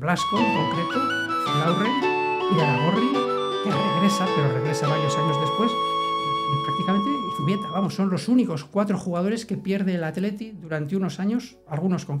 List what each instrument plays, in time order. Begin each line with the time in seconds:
0.18 tin whistle C#6
0.36 steel-string acoustic guitar A2 E3 B3 C#4 E4, tin whistle B5
0.41 tin whistle A5
0.56 tin whistle B5
0.74 steel-string acoustic guitar E3 B3 C#4 E4, tin whistle C#6
0.90 steel-string acoustic guitar A2 E3 B3 C#4 E4, tin whistle F#6
0.95 tin whistle E6
1.10 tin whistle F#6
1.28 steel-string acoustic guitar B3 C#4 E4, tin whistle E6
1.46 steel-string acoustic guitar A2 D3 A3 D4 F#4, tin whistle D6
1.66 tin whistle E6
1.71 tin whistle D6
1.84 steel-string acoustic guitar D3 A3 D4 F#4, tin whistle B5
2.02 steel-string acoustic guitar A2 D3 A3 D4 F#4, tin whistle A5
2.40 steel-string acoustic guitar A3 D4 F#4, tin whistle C#6
2.58 steel-string acoustic guitar G2 D3 G3 B3 D4 G4, tin whistle B5
2.63 tin whistle A5
2.78 tin whistle B5
2.95 steel-string acoustic guitar G3 B3 D4 G4, tin whistle C#6
3.14 steel-string acoustic guitar G2 D3 G3 B3 D4 G4, tin whistle D6
3.28 tin whistle E6
3.34 tin whistle D6 E6
3.51 steel-string acoustic guitar G3 B3 D4 G4
3.70 steel-string acoustic guitar A2 E3 A3 C#4 A4, tin whistle E6
3.74 tin whistle C#6
4.08 steel-string acoustic guitar E3 A3 C#4 A4
4.26 steel-string acoustic guitar A2 E3 A3 C#4 A4
4.65 steel-string acoustic guitar A3 C#4 A4
4.82 steel-string acoustic guitar A2 E3 A3, tin whistle E6
4.87 steel-string acoustic guitar C#4 A4, tin whistle C#6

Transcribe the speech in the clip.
Blasco, en concreto, Zilauren, Iraragorri, que regresa, pero regresa varios años después, y, y prácticamente Izubieta. Vamos, son los únicos cuatro jugadores que pierde el Atleti durante unos años, algunos con